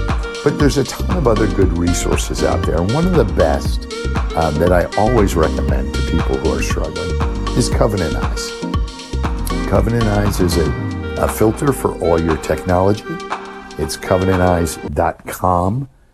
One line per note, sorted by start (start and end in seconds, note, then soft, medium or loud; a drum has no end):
0.00 0.33 G3 medium
0.00 0.33 A#3 medium
0.00 0.33 D4 medium
0.00 0.34 F4 medium
0.00 0.34 A#4 medium
0.00 2.65 D5 medium
0.00 2.65 D6 medium
0.09 kick loud
0.09 clap loud
0.23 0.40 A#4 medium
0.23 closed hi-hat medium
0.35 open hi-hat loud
0.48 0.64 F3 medium
0.48 0.64 A#3 medium
0.48 0.64 C4 medium
0.48 0.64 D#4 medium
0.48 0.64 A#4 medium
0.48 closed hi-hat medium
0.60 0.71 F1 medium
0.60 kick loud
0.60 high woodblock medium
0.74 open hi-hat medium
0.85 open hi-hat loud
0.99 1.18 C2 medium
0.99 closed hi-hat medium
1.10 1.33 F3 medium
1.10 1.33 A#3 medium
1.10 1.33 C4 medium
1.10 1.33 D#4 medium
1.10 1.33 A#4 medium
1.10 kick loud
1.10 clap loud
1.25 1.83 F1 loud
1.25 closed hi-hat soft
1.36 1.53 F3 medium
1.36 1.54 A#3 medium
1.36 1.54 C4 medium
1.36 1.54 D#4 medium
1.36 1.54 G4 medium
1.36 1.54 A#4 loud
1.36 open hi-hat loud
1.36 high woodblock medium
1.50 closed hi-hat medium
1.61 2.35 F3 medium
1.61 2.35 A#3 medium
1.61 2.35 C4 medium
1.61 2.36 D#4 medium
1.61 2.36 A#4 medium
1.61 kick loud
1.61 clap soft
1.76 closed hi-hat soft
1.87 1.98 F1 medium
1.87 2.05 F4 medium
1.87 open hi-hat loud
2.01 2.46 F1 medium
2.01 closed hi-hat medium
2.13 kick loud
2.13 clap loud
2.27 closed hi-hat soft
2.38 2.55 F3 medium
2.38 2.55 A#3 medium
2.38 2.55 C4 medium
2.38 2.56 D#4 medium
2.38 2.69 G4 medium
2.38 2.56 A#4 loud
2.38 open hi-hat loud
2.52 2.61 F2 medium
2.52 closed hi-hat medium
2.63 2.74 C2 loud
2.63 10.78 A#4 medium
2.63 10.78 A#5 medium
2.63 kick loud
2.63 high woodblock medium
2.78 closed hi-hat soft
2.89 3.07 A#4 medium
2.89 open hi-hat loud
3.03 3.21 G1 loud
3.03 closed hi-hat medium
3.14 3.37 G3 medium
3.14 3.37 A#3 medium
3.14 3.37 C4 medium
3.14 3.37 D#4 medium
3.14 3.37 A#4 loud
3.14 kick loud
3.14 clap loud
3.28 3.86 C2 medium
3.28 closed hi-hat soft
3.39 4.52 G3 medium
3.39 4.52 A#3 medium
3.39 4.52 C4 medium
3.39 4.52 D#4 medium
3.39 4.53 A#4 medium
3.39 clap soft
3.39 open hi-hat loud
3.39 high woodblock medium
3.54 closed hi-hat medium
3.65 kick loud
3.90 4.09 A#4 medium
3.90 open hi-hat loud
4.05 4.13 C2 medium
4.05 closed hi-hat medium
4.16 kick loud
4.16 clap loud
4.30 4.47 A#4 medium
4.30 closed hi-hat soft
4.41 open hi-hat loud
4.55 4.71 G3 medium
4.55 4.71 A#3 medium
4.55 4.71 C4 medium
4.55 4.71 D#4 medium
4.55 4.71 A#4 medium
4.55 closed hi-hat medium
4.67 4.77 C2 medium
4.67 kick loud
4.67 high woodblock medium
4.81 closed hi-hat soft
4.92 5.01 G4 medium
4.92 open hi-hat loud
5.06 5.25 G1 loud
5.06 5.14 G4 medium
5.06 closed hi-hat medium
5.17 5.39 G3 medium
5.17 5.40 A#3 medium
5.17 5.40 C4 medium
5.17 5.40 D#4 medium
5.17 5.40 A#4 medium
5.17 kick loud
5.17 clap loud
5.32 5.89 C2 loud
5.32 closed hi-hat soft
5.43 5.60 G3 medium
5.43 5.60 A#3 medium
5.43 5.60 C4 medium
5.43 5.61 D#4 medium
5.43 5.61 A#4 loud
5.43 open hi-hat loud
5.43 high woodblock medium
5.57 closed hi-hat medium
5.68 6.42 G3 medium
5.68 6.42 A#3 medium
5.68 6.42 C4 medium
5.68 6.42 D#4 medium
5.68 6.43 A#4 medium
5.68 kick loud
5.68 clap soft
5.94 6.05 C2 medium
5.94 6.45 A#4 medium
5.94 open hi-hat loud
6.08 6.53 C2 medium
6.08 closed hi-hat medium
6.19 kick loud
6.19 clap loud
6.33 closed hi-hat medium
6.44 6.62 G3 medium
6.44 6.62 A#3 medium
6.44 6.62 C4 medium
6.44 6.62 D#4 medium
6.44 6.62 A#4 loud
6.44 open hi-hat loud
6.59 6.67 G1 medium
6.59 closed hi-hat medium
6.70 6.81 G1 medium
6.70 kick loud
6.70 high woodblock medium
6.84 closed hi-hat medium
6.96 7.14 A#4 medium
6.96 open hi-hat loud
7.10 7.28 D2 medium
7.10 closed hi-hat medium
7.21 7.44 G3 medium
7.21 7.44 A#3 medium
7.21 7.44 D4 medium
7.21 7.44 F4 medium
7.21 7.44 A#4 loud
7.21 kick loud
7.21 clap loud
7.35 7.93 G1 loud
7.35 closed hi-hat soft
7.46 8.46 G3 medium
7.46 8.47 A#3 medium
7.46 8.47 D4 medium
7.46 8.47 F4 medium
7.46 8.47 A#4 medium
7.46 clap soft
7.46 open hi-hat loud
7.46 high woodblock medium
7.61 closed hi-hat medium
7.72 kick loud
7.97 8.15 A#4 medium
7.97 open hi-hat loud
8.11 8.20 G1 loud
8.11 closed hi-hat medium
8.23 kick loud
8.23 clap loud
8.37 8.54 A#4 medium
8.37 closed hi-hat medium
8.48 open hi-hat loud
8.62 8.77 F3 medium
8.62 8.78 A#3 medium
8.62 8.78 C4 medium
8.62 8.78 D#4 medium
8.62 8.78 A#4 medium
8.62 closed hi-hat medium
8.74 8.84 F1 loud
8.74 kick loud
8.74 high woodblock medium
8.88 open hi-hat medium
8.99 open hi-hat loud
9.13 9.31 C2 medium
9.13 closed hi-hat medium
9.24 9.46 F3 medium
9.24 9.46 A#3 medium
9.24 9.47 C4 medium
9.24 9.47 D#4 medium
9.24 9.47 A#4 medium
9.24 kick loud
9.24 clap loud
9.39 9.96 F1 loud
9.39 closed hi-hat soft
9.50 9.67 F3 medium
9.50 9.67 A#3 medium
9.50 9.67 C4 medium
9.50 9.67 D#4 medium
9.50 9.68 G4 medium
9.50 9.68 A#4 loud
9.50 open hi-hat medium
9.50 high woodblock medium
9.64 closed hi-hat medium
9.74 10.48 F3 medium
9.74 10.49 A#3 medium
9.74 10.49 C4 medium
9.74 10.49 D#4 medium
9.74 10.49 A#4 medium
9.74 kick loud
9.74 clap soft
9.89 closed hi-hat soft
10.01 10.11 F1 medium
10.01 10.19 F4 medium
10.01 open hi-hat loud
10.01 high tom medium
10.01 high woodblock medium
10.15 10.28 F1 medium
10.15 closed hi-hat medium
10.15 high tom medium
10.26 10.37 A#1 loud
10.26 kick loud
10.26 clap loud
10.26 mid tom medium
10.40 10.53 F2 medium
10.40 closed hi-hat medium
10.40 mid tom medium
10.51 10.71 C2 loud
10.51 10.69 F3 medium
10.51 10.69 A#3 medium
10.51 10.69 C4 medium
10.51 10.69 D#4 medium
10.51 10.77 G4 medium
10.51 10.69 A#4 loud
10.51 open hi-hat loud
10.66 closed hi-hat medium
10.66 mid tom medium
10.76 14.81 G3 medium
10.76 14.81 A#3 medium
10.76 14.81 C4 medium
10.76 14.81 D#4 medium
10.76 14.88 G4 medium
10.76 14.82 A#4 medium
10.76 14.88 G5 medium
10.76 sub drop medium
10.91 closed hi-hat soft
11.02 11.21 A#4 medium
11.17 closed hi-hat medium
11.28 clap loud
11.42 closed hi-hat soft
11.53 clap soft
11.67 closed hi-hat medium
12.04 12.22 A#4 medium
12.18 closed hi-hat medium
12.30 clap loud
12.44 12.60 A#4 medium
12.44 closed hi-hat soft
12.69 closed hi-hat medium
12.94 closed hi-hat soft
13.06 13.15 G4 medium
13.20 13.27 G4 medium
13.20 closed hi-hat medium
13.31 clap loud
13.45 closed hi-hat soft
13.71 closed hi-hat medium
13.82 clap soft
14.07 14.58 A#4 medium
14.22 closed hi-hat medium
14.33 clap loud
14.47 closed hi-hat soft
14.72 closed hi-hat medium
14.83 14.88 G3 medium
14.83 14.88 A#3 medium
14.83 14.88 D4 medium
14.83 14.88 F4 medium
14.83 14.88 A#4 medium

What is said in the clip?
But there's a ton of other good resources out there. And one of the best uh, that I always recommend to people who are struggling is Covenant Eyes. Covenant Eyes is a, a filter for all your technology. It's covenanteyes.com.